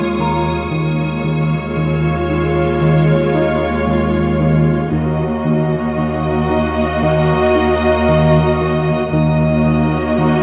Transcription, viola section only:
Already playing: G#3 F4
0.71 G#3 F4
4.91 A#3 F#4
9.11 A#3 F#4

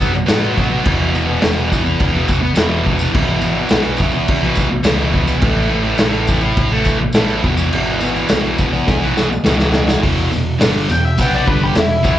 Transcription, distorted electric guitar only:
Already playing: F#3 B3
0.14 muted distorted electric guitar stroke
0.26 B2 F#3 B3
0.55 B2 F#3
0.60 B3
0.69 F#3 B3
0.82 E2 B2
0.87 E3
1.12 E2 B2 E3
1.26 E3
1.31 B2
1.41 E2 B2
1.46 E3
1.68 E2 B2
1.73 E3
1.84 muted distorted electric guitar stroke
2.12 B2 E3
2.41 muted distorted electric guitar stroke
2.54 E2 B2
2.58 E3
2.84 E2 B2 E3
2.97 E3
3.01 B2
3.12 E2 B2 E3
3.40 E2 B2
3.44 E3
3.54 E3
3.59 B2
3.70 E2 B2 E3
3.98 E2 B2
4.02 E3
4.13 muted distorted electric guitar stroke
4.40 E3
4.44 B2
4.70 muted distorted electric guitar stroke
4.83 E2 B2
4.88 E3
5.11 E2 B2
5.16 E3
5.26 B2 E3
5.39 A2 E3
5.44 A3
5.69 A2 E3
5.74 A3
5.84 A3
5.89 E3
5.97 A2 E3
6.02 A3
6.28 A2 E3
6.32 A3
6.43 muted distorted electric guitar stroke
6.72 A3
6.76 E3
7.00 muted distorted electric guitar stroke
7.14 A2 E3 A3
7.42 E2 B2
7.46 E3
7.57 B2 E3
7.72 E2 B2
7.76 E3
8.01 E2 B2
8.05 E3
8.13 E3
8.18 B2
8.28 E2 B2
8.32 E3
8.58 E2 B2
8.62 E3
8.73 muted distorted electric guitar stroke
9.01 B2 E3
9.30 muted distorted electric guitar stroke
9.44 E2 B2
9.48 E3
9.72 E2 B2
9.76 E3
9.87 E3
9.91 B2
10.01 E2 B2 E3
10.32 E2 B2
10.59 G2 D3 G3
10.90 E2 B2
11.18 B2 F#3 B3
11.45 G2 D3 G3
11.75 E2 B2
12.03 E2 B2 E3

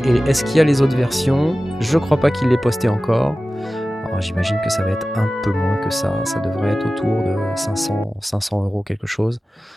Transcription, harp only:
Already playing: G#3 G#4
0.01 B2
0.20 F4 C#5
0.39 A2
0.57 F#4 C#5
0.76 C#3
0.94 F4 D5
1.13 F#2
1.31 A3
1.50 C#5
1.69 A4
1.88 C#5
2.06 F#4
2.25 F#2
2.44 C#4
2.62 C#5
2.80 F#5
2.99 C#5
3.17 F#4
3.35 A2
3.54 C#4
3.72 C#5
3.90 F#5
4.09 C#5
4.27 F#4
4.45 A2
4.63 C#4
4.81 C#5
4.99 A5
5.17 C#5
5.36 A4
5.54 C#3
5.72 C#4
5.91 C#5
6.09 E5
6.45 E4
6.63 C#3
6.82 C#4
7.00 G#4
7.18 E5
7.37 C#5
7.55 E4
7.73 E3
7.92 E4

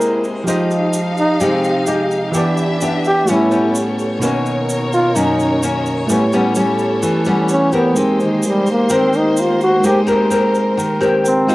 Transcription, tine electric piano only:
Already playing: C3 E4 G#4 A#4 D#5
0.44 F3 G4
0.49 C5 D#5
2.32 E3 G4
2.36 B4 D5
3.25 A3 E4 G4
3.29 B4 C#5
4.19 B2 D#4 F#4
4.24 A#4 C#5
6.07 A3 E4 G4
6.11 B4 C#5
7.93 G#3 D#4 G4
7.98 A#4 C5
9.80 G#3 D#4 G4
9.85 A#4 C5
11.01 A#5
11.24 G5
11.47 G#3 D#4 G4 A#4 C5 F5

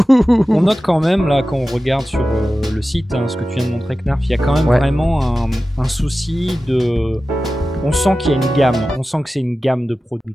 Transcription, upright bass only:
0.21 D2
1.01 muted upright bass stroke
1.17 A1
2.13 C#2
2.94 G2
3.10 F#2
4.06 B1
5.03 F#1
5.99 A1
6.96 C#2
7.60 E2
7.76 C#2
7.93 D2
8.88 A1

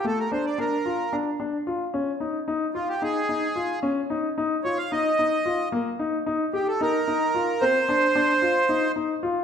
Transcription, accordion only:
0.06 A4
0.19 A#4
0.32 C5
0.46 D5
0.60 A#4
2.74 F4
2.89 G4
3.03 G#4
4.64 C#5
4.78 F5
4.92 D#5
6.54 G4
6.68 A4
6.82 A#4
7.61 C5

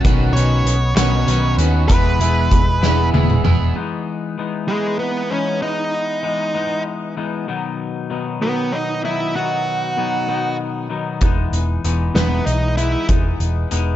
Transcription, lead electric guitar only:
0.33 C#5
0.96 C#5
1.88 B4
4.68 G#3
4.99 B3
5.30 C#4
5.62 D#4
8.42 B3
8.72 D#4
9.05 E4
9.35 F#4
12.15 B3
12.46 D#4
12.77 E4

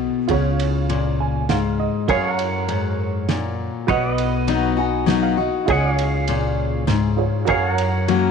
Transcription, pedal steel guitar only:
2.10 G#4 C#5 F5
2.32 A#4 F#5
3.88 B4 C#5 F#5
4.14 D#5
5.70 G#4 D#5 F#5
5.92 C#5 F5
7.49 G#4 C#5 F5
7.70 A#4 F#5

